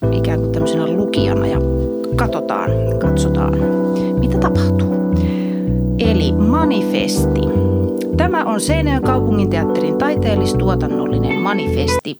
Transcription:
0.02 A1 A3 C4 E4 G4 B4
0.60 A3 C4 E4 G4 B4
1.00 muted fingered electric bass stroke
1.15 G1 A3 C4 E4 G4 B4
1.54 C2
2.12 B1
2.28 C5 E5
2.67 A1 A4 C5
2.87 G4 B4
3.02 D2 F#3 C4 D4 E4 B4
3.60 F#3 C4 D4 E4 B4
3.99 muted fingered electric bass stroke
4.17 C2
4.36 F#3 C4 D4 E4 B4
4.54 F#2
4.90 F#3 C4 D4 E4 B4
5.12 E2
5.67 B1
6.03 E2 G3 B3 D4 E4 B4
6.61 G3 B3 D4 E4 B4
7.00 muted fingered electric bass stroke
7.15 D2 B3 D4 E4 G4 A#4
7.24 B4
7.55 F#2
8.13 E2
8.68 D2
9.02 G1 G3 B3 D4 F#4 A4
9.61 G3 B3 D4 F#4 A4
9.69 B4
9.99 muted fingered electric bass stroke
10.16 F#1
10.36 G3 B3 D4 F#4 A4
10.54 B1
10.91 G3 B3 D4 F#4 A4
11.12 A1
11.31 A4
11.66 E1
11.88 B4

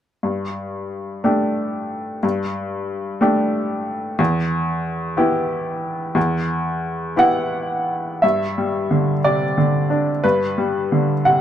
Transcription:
0.23 G2
1.24 A3 D4 G4
2.23 G2
3.21 A3 D4 G4
4.19 E2
5.17 B3 E4 G4
6.15 E2
7.16 B3 E4 G4 F#5
8.22 G2 E5
8.58 G3
8.91 D3
9.24 C3 D5
9.58 D3
9.90 D4
10.24 G2 B4
10.58 G3
10.92 D3
11.25 C3 F#5

